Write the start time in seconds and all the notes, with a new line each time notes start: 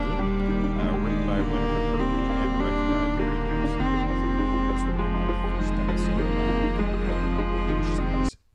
Already playing: D#1 D3 D#3 G3 A#3 D4 G4 C5 D5
0.04 D#4
0.19 G3 G4
0.49 D#3 D#4
0.64 D4
0.79 D3 G#3 D#4
0.94 G4
1.09 D#3
1.24 D#4
1.39 D3 A#3 D4
1.54 D#4
1.69 D#3 G4
1.99 G3 C4 D#4
2.14 D4
2.29 A#3 D#4
2.44 G4
2.59 G3 D4
2.74 D#4
2.89 D#3 D4
3.04 D#4
3.19 D3 A#3 G4
3.49 D#3 D#4
3.64 D4
3.79 F1 D#3 F3 C4 F4
3.92 C4 G#4
4.09 F3 C4
4.24 F4
4.39 G#3 D#4
4.52 F4 G#4
4.60 D#5
4.69 C4 G#4
4.99 F3 G#3 F4
5.14 D#4
5.28 F3 F4
5.44 G#4
5.58 D#3 G#3
5.74 F4
5.88 F3 D#4
6.04 F4
6.18 D#3 A#3 G#4
6.48 F3 F4
6.64 D#4
6.78 G#3 F4
6.94 G#4
7.09 F3 C4
7.24 F4
7.38 G#3 D#4
7.54 F4
7.68 D#3 G#4
7.98 D#3 C4 D#5
8.14 D#5